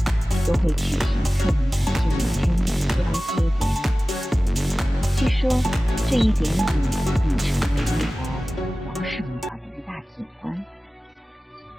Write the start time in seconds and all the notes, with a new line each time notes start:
0.07 A1, kick, clap, shaker
0.21 closed hi-hat, shaker
0.30 F#1 F#3 C#4 F#4 C#5, open hi-hat, shaker
0.45 closed hi-hat, shaker
0.54 F#1, kick, shaker
0.69 closed hi-hat
0.78 open hi-hat, ride, shaker
0.92 closed hi-hat, shaker
1.01 F#1 F#3 C#4 F#4 C#5, kick, clap, shaker
1.25 F#1, open hi-hat, ride, shaker
1.39 F#3 C#4 F#4 C#5, closed hi-hat, shaker
1.49 kick, shaker
1.72 F#1, open hi-hat, ride, shaker
1.87 F#1 F#3 C#4 F#4 C#5 A5, closed hi-hat, shaker
1.96 A1 A5, kick, clap, shaker
2.10 F#3 C#4 F#4 C#5, closed hi-hat
2.20 open hi-hat, ride, shaker
2.34 F#1, closed hi-hat, shaker
2.43 kick, shaker
2.58 closed hi-hat
2.67 F#1, open hi-hat, ride, shaker
2.81 closed hi-hat, shaker
2.90 F#3 C#4 F#4 C#5, kick, clap, shaker
3.14 C#6, open hi-hat, ride, shaker
3.28 F#3 C#4 F#4 E5 C#6, closed hi-hat, shaker
3.38 kick, shaker
3.61 F#1 A5, open hi-hat, ride, shaker
3.76 A5, closed hi-hat, shaker
3.85 kick, clap, shaker
3.99 closed hi-hat
4.08 F#3 C#4 F#4 C#5, open hi-hat, ride, shaker
4.23 closed hi-hat, shaker
4.32 F#1, kick, shaker
4.47 closed hi-hat
4.56 open hi-hat, ride, shaker
4.70 closed hi-hat, shaker
4.79 F#1 F#3 C#4 F#4 C#5, kick, clap, shaker
5.03 F#1, open hi-hat, ride, shaker
5.17 F#3 C#4 F#4 C#5, closed hi-hat, shaker
5.27 kick, shaker
5.50 F#1, open hi-hat, ride, shaker
5.64 F#1 F#3 C#4 F#4 C#5 A5, closed hi-hat, shaker
5.74 A1 A5, kick, clap, shaker
5.88 F#3 C#4 F#4 C#5, closed hi-hat
5.97 open hi-hat, ride, shaker
6.12 F#1, closed hi-hat, shaker
6.21 kick, shaker
6.36 closed hi-hat, shaker
6.45 F#1, open hi-hat, ride, shaker
6.59 A5, closed hi-hat, shaker
6.68 F#3 C#4 F#4 C#5, kick, clap, shaker
6.83 shaker
6.92 F#1, open hi-hat, ride, shaker
7.06 F#3 C#4 F#4 E5, closed hi-hat, shaker
7.16 F#2, kick, shaker
7.30 closed hi-hat
7.39 F#1, clap, open hi-hat, ride, shaker
7.54 open hi-hat, shaker
7.63 kick, snare, clap, shaker
7.77 A1, snare, closed hi-hat, shaker
7.86 F#3 C#4 F#4 C#5, open hi-hat, ride, shaker
8.01 snare, closed hi-hat, shaker
8.10 impact
8.25 closed hi-hat
8.48 closed hi-hat
8.57 F#3 C#4 F#4 C#5
8.95 F#3 C#4 F#4 C#5, closed hi-hat
9.43 F#3 C#4 F#4 C#5 A5, closed hi-hat